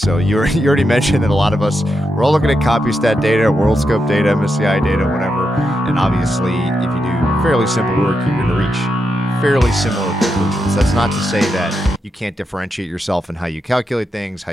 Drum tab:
HH |----------------|----------------|----------------|----------------|
SD |----------------|----------------|----------------|----------------|
BD |----------------|----------------|----------------|----------------|

HH |o-o-o-o-o-o-o-o-|
SD |----o-------o-o-|
BD |o-------o------o|